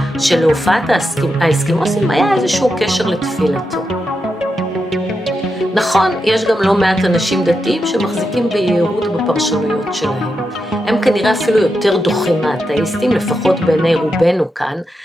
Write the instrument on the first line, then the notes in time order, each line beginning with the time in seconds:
synth arpeggio sound
0.15 C#4
0.32 B3
0.49 C#3
0.66 G#3
0.83 E3
1.00 G#4
1.17 C#3
1.34 C#3
1.51 C#3
1.68 E3
1.85 G#3
2.02 C#3
2.19 C#4
2.37 B3
2.53 F#3
2.71 F#3
2.88 F#3
3.05 A3
3.22 C#4
3.39 F#3
3.56 F#4
3.73 E4
3.90 F#3
4.07 C#4
4.24 A3
4.41 C#5
4.58 F#3
4.75 F#3
4.92 F#3
5.09 A3
5.26 C#4
5.44 F#3
5.61 F#4
5.78 E4
5.95 F#3
6.12 C#4
6.29 A3
6.46 C#5
6.63 F#3
6.80 F#3
6.97 F#3
7.14 A3
7.31 C#4
7.48 F#3
7.66 F#4
7.83 E4
8.00 G#3
8.17 D#4
8.34 B3
8.51 D#5
8.68 G#3
8.85 G#3
9.02 G#3
9.19 B3
9.36 D#4
9.53 G#3
9.70 G#4
9.87 F#4
10.04 G#3
10.21 D#4
10.38 B3
10.55 D#5
10.72 G#3
10.89 G#3
11.06 G#3
11.23 B3
11.40 D#4
11.58 G#3
11.75 G#4
11.92 F#4
12.09 G#3
12.26 D#4
12.43 B3
12.60 D#5
12.77 G#3
12.94 G#3
13.11 G#3
13.28 B3
13.45 C#4
13.62 F#3
13.79 F#4
13.96 E4
14.13 F#3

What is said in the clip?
שלהופעת האסקימוסים היה איזשהו קשר לתפילתו. נכון, יש גם לא מעט אנשים דתיים שמחזיקים ביהירות בפרשנויות שלהם. הם כנראה אפילו יותר דוחים מהאתאיסטים, לפחות בעיני רובנו כאן,